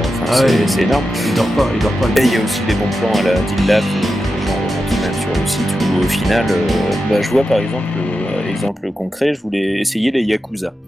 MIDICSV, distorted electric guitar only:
0, 0, Header, 1, 2, 480
1, 0, Start_track
1, 0, Tempo, 443131
1, 49, Time_signature, 4, 2, 24, 8
1, 9403, End_track
2, 0, Start_track
2, 0, Title_t, "Distorted electric guitar"
2, 0, Program_c, 0, 30
2, 49, Note_on_c, 0, 46, 80
2, 289, Note_on_c, 0, 58, 68
2, 526, Note_on_c, 0, 53, 73
2, 749, Note_off_c, 0, 58, 0
2, 762, Note_on_c, 0, 58, 66
2, 982, Note_off_c, 0, 53, 0
2, 995, Note_on_c, 0, 53, 78
2, 1241, Note_on_c, 0, 62, 67
2, 1248, Note_off_c, 0, 46, 0
2, 1463, Note_off_c, 0, 58, 0
2, 1476, Note_on_c, 0, 58, 69
2, 1713, Note_on_c, 0, 70, 79
2, 1960, Note_off_c, 0, 70, 0
2, 1961, Note_off_c, 0, 53, 0
2, 1961, Note_off_c, 0, 58, 0
2, 1964, Note_on_c, 0, 43, 77
2, 2210, Note_on_c, 0, 59, 72
2, 2449, Note_on_c, 0, 55, 79
2, 2669, Note_off_c, 0, 59, 0
2, 2682, Note_on_c, 0, 59, 71
2, 2918, Note_off_c, 0, 55, 0
2, 2931, Note_on_c, 0, 55, 78
2, 3150, Note_off_c, 0, 62, 0
2, 3154, Note_on_c, 0, 62, 73
2, 3166, Note_off_c, 0, 43, 0
2, 3383, Note_off_c, 0, 59, 0
2, 3396, Note_on_c, 0, 59, 72
2, 3649, Note_on_c, 0, 67, 84
2, 3876, Note_off_c, 0, 55, 0
2, 3879, Note_on_c, 0, 43, 88
2, 3882, Note_off_c, 0, 59, 0
2, 3882, Note_off_c, 0, 62, 0
2, 3888, Note_on_c, 0, 50, 96
2, 3889, Note_off_c, 0, 67, 0
2, 3889, Note_on_c, 0, 55, 101
2, 3893, Note_on_c, 0, 59, 112
2, 3903, Note_on_c, 0, 62, 97
2, 4108, Note_off_c, 0, 62, 0
2, 4113, Note_on_c, 0, 62, 67
2, 4120, Note_off_c, 0, 59, 0
2, 4124, Note_on_c, 0, 59, 63
2, 4136, Note_off_c, 0, 55, 0
2, 4140, Note_on_c, 0, 55, 55
2, 4343, Note_off_c, 0, 50, 0
2, 4345, Note_off_c, 0, 43, 0
2, 4349, Note_on_c, 0, 43, 83
2, 4356, Note_on_c, 0, 50, 89
2, 4359, Note_off_c, 0, 55, 0
2, 4363, Note_on_c, 0, 55, 83
2, 4365, Note_off_c, 0, 59, 0
2, 4368, Note_off_c, 0, 62, 0
2, 4369, Note_on_c, 0, 59, 100
2, 4372, Note_on_c, 0, 62, 99
2, 4587, Note_off_c, 0, 62, 0
2, 4591, Note_on_c, 0, 62, 74
2, 4600, Note_off_c, 0, 59, 0
2, 4604, Note_on_c, 0, 59, 65
2, 4613, Note_off_c, 0, 55, 0
2, 4617, Note_on_c, 0, 55, 59
2, 4816, Note_off_c, 0, 50, 0
2, 4828, Note_off_c, 0, 55, 0
2, 4829, Note_on_c, 0, 50, 75
2, 4835, Note_off_c, 0, 59, 0
2, 4841, Note_on_c, 0, 55, 76
2, 4843, Note_off_c, 0, 62, 0
2, 4848, Note_on_c, 0, 59, 85
2, 4856, Note_on_c, 0, 62, 94
2, 5065, Note_off_c, 0, 62, 0
2, 5073, Note_off_c, 0, 59, 0
2, 5078, Note_on_c, 0, 62, 89
2, 5079, Note_off_c, 0, 55, 0
2, 5084, Note_off_c, 0, 50, 0
2, 5086, Note_on_c, 0, 59, 76
2, 5092, Note_on_c, 0, 55, 79
2, 5096, Note_off_c, 0, 43, 0
2, 5097, Note_on_c, 0, 50, 69
2, 5101, Note_on_c, 0, 43, 75
2, 5295, Note_off_c, 0, 50, 0
2, 5307, Note_off_c, 0, 55, 0
2, 5308, Note_on_c, 0, 50, 77
2, 5314, Note_off_c, 0, 59, 0
2, 5319, Note_off_c, 0, 62, 0
2, 5320, Note_on_c, 0, 55, 75
2, 5327, Note_on_c, 0, 59, 74
2, 5332, Note_on_c, 0, 62, 82
2, 5548, Note_off_c, 0, 62, 0
2, 5561, Note_on_c, 0, 62, 73
2, 5562, Note_off_c, 0, 59, 0
2, 5570, Note_off_c, 0, 55, 0
2, 5575, Note_on_c, 0, 59, 68
2, 5577, Note_off_c, 0, 43, 0
2, 5583, Note_on_c, 0, 55, 61
2, 5788, Note_off_c, 0, 50, 0
2, 5793, Note_off_c, 0, 55, 0
2, 5794, Note_on_c, 0, 43, 89
2, 5801, Note_off_c, 0, 59, 0
2, 5801, Note_on_c, 0, 50, 97
2, 5804, Note_off_c, 0, 62, 0
2, 5806, Note_on_c, 0, 55, 109
2, 5814, Note_on_c, 0, 59, 98
2, 5817, Note_on_c, 0, 62, 97
2, 6029, Note_off_c, 0, 62, 0
2, 6036, Note_off_c, 0, 59, 0
2, 6042, Note_on_c, 0, 62, 73
2, 6049, Note_off_c, 0, 55, 0
2, 6049, Note_on_c, 0, 59, 66
2, 6062, Note_on_c, 0, 55, 65
2, 6269, Note_off_c, 0, 43, 0
2, 6274, Note_off_c, 0, 50, 0
2, 6281, Note_off_c, 0, 55, 0
2, 6282, Note_on_c, 0, 43, 91
2, 6286, Note_off_c, 0, 59, 0
2, 6287, Note_on_c, 0, 50, 95
2, 6290, Note_off_c, 0, 62, 0
2, 6294, Note_on_c, 0, 55, 95
2, 6299, Note_on_c, 0, 59, 92
2, 6303, Note_on_c, 0, 62, 97
2, 6509, Note_off_c, 0, 62, 0
2, 6522, Note_off_c, 0, 59, 0
2, 6522, Note_on_c, 0, 62, 71
2, 6534, Note_off_c, 0, 55, 0
2, 6535, Note_on_c, 0, 59, 61
2, 6547, Note_on_c, 0, 55, 58
2, 6752, Note_off_c, 0, 50, 0
2, 6764, Note_off_c, 0, 55, 0
2, 6765, Note_on_c, 0, 50, 77
2, 6768, Note_off_c, 0, 43, 0
2, 6772, Note_off_c, 0, 59, 0
2, 6775, Note_off_c, 0, 62, 0
2, 6777, Note_on_c, 0, 55, 84
2, 6785, Note_on_c, 0, 59, 81
2, 6788, Note_on_c, 0, 62, 84
2, 6989, Note_off_c, 0, 62, 0
2, 6992, Note_off_c, 0, 59, 0
2, 7001, Note_off_c, 0, 55, 0
2, 7002, Note_on_c, 0, 62, 92
2, 7004, Note_off_c, 0, 50, 0
2, 7005, Note_on_c, 0, 59, 82
2, 7014, Note_on_c, 0, 55, 80
2, 7017, Note_on_c, 0, 50, 72
2, 7021, Note_on_c, 0, 43, 78
2, 7224, Note_off_c, 0, 50, 0
2, 7235, Note_off_c, 0, 55, 0
2, 7237, Note_on_c, 0, 50, 76
2, 7241, Note_off_c, 0, 59, 0
2, 7248, Note_on_c, 0, 55, 78
2, 7253, Note_off_c, 0, 62, 0
2, 7254, Note_on_c, 0, 59, 76
2, 7266, Note_on_c, 0, 62, 85
2, 7472, Note_off_c, 0, 62, 0
2, 7485, Note_on_c, 0, 62, 69
2, 7488, Note_off_c, 0, 59, 0
2, 7493, Note_off_c, 0, 55, 0
2, 7498, Note_off_c, 0, 43, 0
2, 7501, Note_on_c, 0, 59, 62
2, 7506, Note_on_c, 0, 55, 63
2, 7712, Note_off_c, 0, 50, 0
2, 7715, Note_off_c, 0, 62, 0
2, 7724, Note_off_c, 0, 59, 0
2, 7726, Note_off_c, 0, 55, 0
2, 7726, Note_on_c, 0, 45, 96
2, 7736, Note_on_c, 0, 52, 98
2, 7743, Note_on_c, 0, 57, 103
2, 7746, Note_on_c, 0, 60, 107
2, 7750, Note_on_c, 0, 64, 106
2, 7964, Note_off_c, 0, 64, 0
2, 7968, Note_on_c, 0, 64, 82
2, 7973, Note_off_c, 0, 60, 0
2, 7978, Note_on_c, 0, 60, 72
2, 7985, Note_off_c, 0, 57, 0
2, 7990, Note_on_c, 0, 57, 62
2, 8194, Note_off_c, 0, 45, 0
2, 8198, Note_off_c, 0, 52, 0
2, 8198, Note_on_c, 0, 45, 101
2, 8203, Note_on_c, 0, 52, 96
2, 8206, Note_off_c, 0, 57, 0
2, 8210, Note_on_c, 0, 57, 95
2, 8213, Note_off_c, 0, 60, 0
2, 8217, Note_on_c, 0, 60, 93
2, 8218, Note_off_c, 0, 64, 0
2, 8223, Note_on_c, 0, 64, 106
2, 8442, Note_off_c, 0, 64, 0
2, 8446, Note_on_c, 0, 64, 77
2, 8454, Note_off_c, 0, 60, 0
2, 8459, Note_on_c, 0, 60, 70
2, 8466, Note_off_c, 0, 57, 0
2, 8470, Note_on_c, 0, 57, 57
2, 8692, Note_off_c, 0, 52, 0
2, 8696, Note_on_c, 0, 52, 84
2, 8699, Note_off_c, 0, 60, 0
2, 8701, Note_off_c, 0, 57, 0
2, 8704, Note_off_c, 0, 64, 0
2, 8705, Note_on_c, 0, 57, 84
2, 8712, Note_on_c, 0, 60, 87
2, 8717, Note_on_c, 0, 64, 96
2, 8919, Note_off_c, 0, 64, 0
2, 8925, Note_off_c, 0, 60, 0
2, 8932, Note_on_c, 0, 64, 86
2, 8938, Note_on_c, 0, 60, 81
2, 8941, Note_off_c, 0, 57, 0
2, 8942, Note_off_c, 0, 52, 0
2, 8946, Note_on_c, 0, 57, 84
2, 8951, Note_off_c, 0, 45, 0
2, 8955, Note_on_c, 0, 45, 76
2, 8955, Note_on_c, 0, 52, 81
2, 9153, Note_off_c, 0, 52, 0
2, 9166, Note_on_c, 0, 52, 74
2, 9170, Note_off_c, 0, 60, 0
2, 9171, Note_off_c, 0, 57, 0
2, 9175, Note_on_c, 0, 57, 80
2, 9177, Note_off_c, 0, 64, 0
2, 9183, Note_on_c, 0, 60, 83
2, 9190, Note_on_c, 0, 64, 89
2, 9381, Note_off_c, 0, 64, 0
2, 9396, Note_off_c, 0, 60, 0
2, 9403, Note_off_c, 0, 45, 0
2, 9403, Note_off_c, 0, 52, 0
2, 9403, Note_off_c, 0, 57, 0
2, 9403, End_track
0, 0, End_of_file